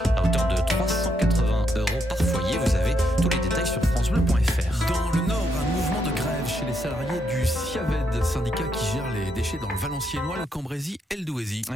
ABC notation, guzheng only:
X:1
M:4/4
L:1/16
Q:"Swing 16ths" 1/4=92
K:Ador
V:1 name="Guzheng"
A, A C z F, A,2 F z6 C A, | A, A C z F, A,2 F z4 z E C F | A, A C z G, A,2 G z6 C A, | A, A C z G, A,2 G z6 C A, |]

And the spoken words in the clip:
à hauteur de 380 euros par foyer. Vous avez tous les détails sur francebleu.fr. Dans le Nord, un mouvement de grève chez les salariés du Siaved, syndicat qui gère les déchets dans le Valenciennois, le Cambrésis et le Douaisis.